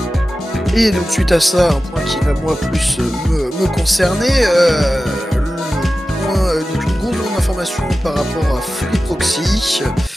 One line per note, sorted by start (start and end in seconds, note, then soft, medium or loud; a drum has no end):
0.00 1.15 B3 medium
0.00 1.15 E4 medium
0.00 0.37 F#4 loud
0.00 0.38 G#4 medium
0.00 1.15 G#4 medium
0.00 0.38 B4 medium
0.00 0.38 D#5 loud
0.00 closed hi-hat medium
0.00 cabasa medium
0.14 0.23 E2 loud
0.14 0.23 C#5 medium
0.14 kick loud
0.14 closed hi-hat medium
0.14 cabasa medium
0.28 0.36 C#5 medium
0.28 closed hi-hat medium
0.28 cabasa soft
0.28 high woodblock medium
0.39 0.77 F#4 medium
0.39 0.77 G#4 medium
0.39 0.77 B4 medium
0.39 0.77 E5 loud
0.39 open hi-hat loud
0.39 high conga medium
0.54 0.85 E2 loud
0.54 closed hi-hat medium
0.54 high conga loud
0.54 low conga medium
0.54 cabasa medium
0.65 kick loud
0.65 snare loud
0.65 closed hi-hat medium
0.65 cabasa medium
0.79 0.89 F#4 medium
0.79 0.89 G#4 medium
0.79 0.89 B4 medium
0.79 0.89 D#5 medium
0.79 closed hi-hat medium
0.79 cabasa soft
0.92 1.01 E2 medium
0.92 1.41 E4 loud
0.92 1.41 F#4 medium
0.92 1.41 A4 medium
0.92 1.01 B4 medium
0.92 1.41 C#5 loud
0.92 open hi-hat loud
0.92 high conga loud
1.06 1.14 B4 medium
1.06 closed hi-hat medium
1.06 cabasa medium
1.17 1.26 B1 loud
1.17 3.23 B3 medium
1.17 3.22 A4 medium
1.17 1.27 C#5 medium
1.17 3.22 C#5 medium
1.17 3.23 E5 medium
1.17 kick loud
1.17 closed hi-hat medium
1.17 cabasa medium
1.32 1.39 C#5 medium
1.32 closed hi-hat medium
1.32 cabasa soft
1.43 1.56 E4 medium
1.43 1.56 F#4 medium
1.43 1.57 A4 medium
1.43 1.57 C#5 medium
1.43 open hi-hat loud
1.57 1.65 F#1 medium
1.57 closed hi-hat medium
1.57 cabasa medium
1.57 high woodblock medium
1.69 kick loud
1.69 snare loud
1.69 closed hi-hat medium
1.69 cabasa medium
1.83 closed hi-hat medium
1.83 high conga medium
1.83 cabasa soft
1.95 2.12 F#1 medium
1.95 2.45 E4 loud
1.95 2.45 F#4 medium
1.95 2.45 A4 medium
1.95 2.45 C#5 loud
1.95 2.35 E5 medium
1.95 open hi-hat loud
2.09 closed hi-hat medium
2.09 cabasa medium
2.09 high woodblock medium
2.21 2.52 F#1 medium
2.21 kick loud
2.21 closed hi-hat medium
2.21 cabasa medium
2.36 closed hi-hat medium
2.36 cabasa soft
2.47 2.60 E4 medium
2.47 2.60 F#4 medium
2.47 2.60 A4 medium
2.47 2.60 B4 medium
2.47 open hi-hat loud
2.62 2.92 B1 medium
2.62 2.69 E5 medium
2.62 closed hi-hat soft
2.62 low conga medium
2.62 cabasa medium
2.73 2.82 E5 medium
2.73 kick loud
2.73 snare loud
2.73 closed hi-hat medium
2.73 cabasa medium
2.87 closed hi-hat medium
2.87 low conga medium
2.87 cabasa soft
2.99 3.15 B1 medium
2.99 open hi-hat loud
2.99 high conga medium
3.13 open hi-hat medium
3.13 cabasa medium
3.13 high woodblock medium
3.25 3.33 C#2 loud
3.25 7.09 C#4 medium
3.25 7.09 E4 medium
3.25 7.09 B4 medium
3.25 kick loud
3.25 closed hi-hat medium
3.25 cabasa medium
3.39 closed hi-hat medium
3.39 cabasa soft
3.50 3.63 E4 medium
3.50 3.63 G#4 medium
3.50 3.63 B4 medium
3.50 3.64 D#5 medium
3.50 open hi-hat loud
3.65 3.72 G#1 medium
3.65 3.80 G#4 medium
3.65 closed hi-hat medium
3.65 cabasa medium
3.65 high woodblock medium
3.77 kick loud
3.77 snare loud
3.77 closed hi-hat medium
3.77 cabasa medium
3.90 closed hi-hat soft
3.90 high conga medium
3.90 cabasa soft
4.02 4.19 G#1 loud
4.02 4.51 E4 loud
4.02 4.52 G#4 medium
4.02 4.52 B4 medium
4.02 4.52 D#5 loud
4.02 open hi-hat loud
4.17 closed hi-hat soft
4.17 cabasa medium
4.28 4.37 C#2 loud
4.28 4.37 C#5 medium
4.28 kick loud
4.28 closed hi-hat medium
4.28 cabasa medium
4.42 4.50 C#5 medium
4.42 closed hi-hat medium
4.42 cabasa soft
4.42 high woodblock medium
4.54 4.90 E4 medium
4.54 4.91 G#4 medium
4.54 4.91 B4 medium
4.54 4.91 E5 loud
4.54 open hi-hat loud
4.54 high conga medium
4.68 4.99 C#2 loud
4.68 closed hi-hat medium
4.68 high conga medium
4.68 low conga medium
4.68 cabasa medium
4.80 kick loud
4.80 snare loud
4.80 closed hi-hat medium
4.80 cabasa medium
4.94 5.03 E4 medium
4.94 5.03 G#4 medium
4.94 5.03 B4 medium
4.94 5.03 D#5 medium
4.94 closed hi-hat medium
4.94 cabasa soft
5.05 5.14 C#2 medium
5.05 5.54 E4 loud
5.05 5.54 G#4 medium
5.05 5.55 B4 medium
5.05 5.55 D#5 loud
5.05 open hi-hat loud
5.05 high conga medium
5.19 closed hi-hat medium
5.19 cabasa medium
5.31 5.40 C#2 loud
5.31 kick loud
5.31 closed hi-hat medium
5.31 cabasa medium
5.45 closed hi-hat medium
5.45 cabasa soft
5.56 5.70 E4 medium
5.56 5.70 G#4 medium
5.56 5.70 B4 medium
5.56 5.69 B4 medium
5.56 5.70 D#5 loud
5.56 open hi-hat loud
5.70 5.79 G#1 medium
5.70 6.23 C#5 medium
5.70 closed hi-hat medium
5.70 cabasa medium
5.70 high woodblock medium
5.82 kick loud
5.82 snare loud
5.82 closed hi-hat medium
5.82 cabasa medium
5.96 closed hi-hat medium
5.96 high conga medium
5.96 cabasa soft
6.09 6.25 G#1 loud
6.09 6.58 E4 medium
6.09 6.58 G#4 medium
6.09 6.58 B4 medium
6.09 6.59 D#5 loud
6.09 open hi-hat loud
6.22 closed hi-hat medium
6.22 cabasa medium
6.22 high woodblock medium
6.34 6.43 C#2 loud
6.34 kick loud
6.34 closed hi-hat medium
6.34 cabasa medium
6.49 closed hi-hat medium
6.49 cabasa soft
6.60 6.97 E4 medium
6.60 6.97 G#4 medium
6.60 6.97 B4 medium
6.60 6.98 E5 loud
6.60 open hi-hat loud
6.74 7.05 C#2 loud
6.74 7.13 B4 loud
6.74 closed hi-hat medium
6.74 low conga medium
6.74 cabasa medium
6.86 kick loud
6.86 snare loud
6.86 closed hi-hat medium
6.86 cabasa medium
7.00 7.09 E4 medium
7.00 7.09 G#4 medium
7.00 7.09 B4 medium
7.00 7.10 D#5 medium
7.00 closed hi-hat medium
7.00 cabasa soft
7.12 7.21 E2 medium
7.12 9.43 B3 medium
7.12 9.43 E4 medium
7.12 7.61 F#4 loud
7.12 7.61 G#4 medium
7.12 9.43 G#4 medium
7.12 7.61 B4 medium
7.12 7.61 D#5 loud
7.12 open hi-hat loud
7.12 high conga medium
7.26 open hi-hat medium
7.26 cabasa medium
7.26 high woodblock medium
7.38 7.47 E2 loud
7.38 kick loud
7.38 closed hi-hat medium
7.38 cabasa medium
7.52 closed hi-hat medium
7.52 cabasa soft
7.63 7.76 F#4 medium
7.63 7.77 G#4 medium
7.63 7.77 B4 medium
7.63 7.77 D#5 medium
7.63 open hi-hat medium
7.78 7.85 E1 medium
7.78 7.93 G#4 loud
7.78 closed hi-hat medium
7.78 cabasa medium
7.78 high woodblock medium
7.90 kick loud
7.90 snare loud
7.90 closed hi-hat loud
7.90 cabasa medium
8.04 closed hi-hat medium
8.04 high conga medium
8.04 cabasa soft
8.15 8.32 B1 loud
8.15 8.65 F#4 loud
8.15 8.65 G#4 medium
8.15 8.65 B4 medium
8.15 8.65 D#5 loud
8.15 open hi-hat loud
8.29 closed hi-hat medium
8.29 cabasa medium
8.42 8.50 E2 medium
8.42 8.51 C#5 medium
8.42 kick loud
8.42 closed hi-hat medium
8.42 cabasa medium
8.54 8.63 C#5 medium
8.54 closed hi-hat medium
8.54 cabasa soft
8.54 high woodblock medium
8.67 9.04 F#4 medium
8.67 9.04 G#4 medium
8.67 9.04 B4 medium
8.67 9.04 E5 loud
8.67 open hi-hat loud
8.67 high conga medium
8.81 9.12 E2 loud
8.81 closed hi-hat medium
8.81 high conga medium
8.81 low conga medium
8.81 cabasa medium
8.93 kick loud
8.93 snare loud
8.93 closed hi-hat medium
8.93 cabasa medium
9.07 9.16 F#4 medium
9.07 9.16 G#4 medium
9.07 9.17 B4 medium
9.07 9.17 D#5 medium
9.07 closed hi-hat medium
9.07 cabasa soft
9.19 9.28 E2 medium
9.19 9.68 E4 loud
9.19 9.68 F#4 medium
9.19 9.68 A4 medium
9.19 9.29 B4 medium
9.19 9.68 C#5 loud
9.19 open hi-hat loud
9.19 high conga medium
9.33 9.41 B4 medium
9.33 closed hi-hat medium
9.33 cabasa medium
9.45 9.54 B1 loud
9.45 10.07 B3 medium
9.45 10.07 E4 medium
9.45 10.07 A4 medium
9.45 10.07 C#5 medium
9.45 9.54 C#5 medium
9.45 kick loud
9.45 closed hi-hat loud
9.45 cabasa medium
9.59 9.67 C#5 medium
9.59 closed hi-hat medium
9.59 cabasa soft
9.71 9.84 E4 medium
9.71 9.84 F#4 medium
9.71 9.84 A4 medium
9.71 9.84 C#5 medium
9.71 open hi-hat loud
9.85 9.92 F#1 medium
9.85 closed hi-hat medium
9.85 cabasa medium
9.85 high woodblock medium
9.97 kick loud
9.97 snare loud
9.97 closed hi-hat medium
9.97 cabasa medium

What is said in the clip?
Et donc suite à ça, un point qui va moi plus, me concerner, le point, donc une grosse demande d'information par rapport à FreeProxy,